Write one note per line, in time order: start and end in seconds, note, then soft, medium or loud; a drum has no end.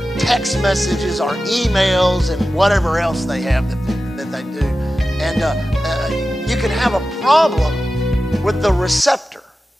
0.00 0.39 A#1 medium
0.00 0.35 C#3 medium
0.00 0.35 F3 medium
0.00 0.15 G#3 medium
0.00 0.35 G#3 medium
0.00 0.33 C4 medium
0.00 0.16 C#4 medium
0.00 0.17 F4 medium
0.00 1.67 G#4 medium
0.00 0.18 A#4 medium
0.15 1.35 G#3 medium
0.15 1.35 C#4 medium
0.15 1.35 F4 medium
0.15 0.24 A#4 medium
0.15 0.56 C5 medium
0.15 closed hi-hat medium
0.24 1.39 C5 medium
0.34 0.53 F3 soft
0.34 0.54 G#3 soft
0.34 0.53 C4 soft
0.53 1.13 C2 medium
0.53 0.89 F3 medium
0.53 0.90 G#3 medium
0.53 0.91 C4 medium
0.53 1.25 G#4 medium
0.53 closed hi-hat medium
0.90 1.27 F3 medium
0.90 1.28 G#3 medium
0.90 1.28 C4 medium
0.90 snare medium
0.90 closed hi-hat medium
1.27 1.46 C#3 medium
1.27 1.47 F3 medium
1.27 1.46 G#3 medium
1.27 1.45 C4 medium
1.27 1.66 A#4 medium
1.27 closed hi-hat medium
1.46 1.65 F3 soft
1.46 1.65 G#3 soft
1.46 1.65 C4 soft
1.63 1.95 B1 loud
1.63 1.99 B2 medium
1.63 2.83 F#3 medium
1.63 2.01 F#3 medium
1.63 2.83 B3 soft
1.63 2.02 B3 medium
1.63 2.84 D#4 medium
1.63 2.03 D#4 medium
1.63 2.84 B4 medium
1.63 2.73 B4 medium
1.63 kick loud
1.63 closed hi-hat medium
1.85 snare soft
2.01 2.31 B1 medium
2.01 2.37 B2 soft
2.01 2.38 F#3 medium
2.01 2.38 B3 medium
2.01 2.39 D#4 soft
2.01 closed hi-hat medium
2.20 kick medium
2.38 2.76 F#1 medium
2.38 2.57 B2 medium
2.38 2.57 F#3 medium
2.38 2.57 B3 medium
2.38 2.55 D#4 medium
2.38 snare loud
2.38 closed hi-hat medium
2.56 2.75 F#3 soft
2.56 2.76 B3 soft
2.56 2.75 D#4 medium
2.75 3.35 G#1 medium
2.75 3.31 B2 medium
2.75 3.32 F#3 medium
2.75 3.31 B3 medium
2.75 3.29 D#4 medium
2.75 kick loud
2.75 closed hi-hat medium
3.12 4.31 F#3 medium
3.12 4.32 B3 medium
3.12 4.32 D#4 medium
3.12 4.33 B4 medium
3.12 closed hi-hat medium
3.30 3.49 F#3 soft
3.30 3.50 B3 soft
3.30 3.49 D#4 soft
3.50 4.10 A#1 medium
3.50 3.85 F#3 medium
3.50 3.87 B3 medium
3.50 3.87 D#4 medium
3.50 kick medium
3.50 closed hi-hat medium
3.87 4.23 F#3 medium
3.87 4.24 B3 medium
3.87 4.25 D#4 medium
3.87 snare medium
3.87 closed hi-hat medium
4.23 4.42 B2 medium
4.23 4.43 F#3 medium
4.23 4.42 B3 medium
4.23 4.40 D#4 medium
4.23 closed hi-hat medium
4.42 4.61 F#3 soft
4.42 4.62 B3 soft
4.42 4.61 D#4 soft
4.60 4.91 C#2 medium
4.60 4.96 C#3 medium
4.60 4.97 F3 medium
4.60 5.79 G#3 medium
4.60 4.98 G#3 medium
4.60 4.99 C4 medium
4.60 5.80 C#4 medium
4.60 5.80 F4 medium
4.60 5.81 C5 medium
4.60 kick loud
4.60 closed hi-hat medium
4.97 5.28 C#2 medium
4.97 5.34 C#3 medium
4.97 5.35 G#3 medium
4.97 5.36 C4 medium
4.97 5.75 D#5 loud
4.97 kick medium
4.97 closed hi-hat medium
5.35 5.73 G#1 loud
5.35 5.54 C#3 medium
5.35 5.54 F3 medium
5.35 5.53 G#3 medium
5.35 5.51 C4 medium
5.35 snare loud
5.35 closed hi-hat medium
5.53 5.71 F3 soft
5.53 5.72 G#3 soft
5.53 5.72 C4 medium
5.71 6.32 A#1 medium
5.71 6.27 C#3 medium
5.71 6.28 F3 medium
5.71 6.27 G#3 medium
5.71 6.08 C#5 medium
5.71 kick medium
5.71 closed hi-hat medium
6.09 7.28 G#3 medium
6.09 7.28 C#4 medium
6.09 7.29 F4 medium
6.09 6.66 C5 medium
6.09 7.29 C5 medium
6.09 closed hi-hat loud
6.27 6.45 F3 soft
6.27 6.46 G#3 soft
6.27 6.46 C4 medium
6.46 7.06 C2 medium
6.46 6.83 F3 medium
6.46 6.84 G#3 medium
6.46 6.85 C4 medium
6.46 closed hi-hat medium
6.67 7.22 A#4 medium
6.84 7.20 F3 medium
6.84 7.21 G#3 medium
6.84 7.22 C4 medium
6.84 snare medium
6.84 closed hi-hat medium
7.20 7.39 C#3 soft
7.20 7.39 F3 medium
7.20 7.40 G#3 medium
7.20 7.38 C4 medium
7.20 7.56 G#4 medium
7.20 closed hi-hat medium
7.39 7.59 F3 soft
7.39 7.57 G#3 soft
7.39 7.57 C4 soft
7.57 7.88 B1 loud
7.57 7.94 B2 medium
7.57 8.76 F#3 medium
7.57 8.76 B3 soft
7.57 7.95 B3 medium
7.57 8.76 D#4 medium
7.57 7.95 D#4 medium
7.57 7.95 F#4 medium
7.57 8.77 B4 medium
7.57 9.01 B4 medium
7.57 kick loud
7.57 closed hi-hat medium
7.95 8.24 B1 medium
7.95 8.31 B2 soft
7.95 8.32 B3 medium
7.95 8.32 D#4 medium
7.95 8.33 F#4 medium
7.95 closed hi-hat medium
8.13 kick medium
8.32 8.61 F#1 medium
8.32 8.50 B2 medium
8.32 8.51 B3 medium
8.32 8.51 D#4 medium
8.32 8.49 F#4 medium
8.32 snare loud
8.32 closed hi-hat medium
8.50 8.69 B3 soft
8.50 8.70 D#4 soft
8.50 8.69 F#4 medium
8.68 8.99 B1 medium
8.68 9.01 B2 medium
8.68 9.01 B3 medium
8.68 9.01 D#4 medium
8.68 9.01 F#4 medium
8.68 8.86 B5 medium
8.68 kick medium
8.68 closed hi-hat medium
8.87 9.01 A#5 medium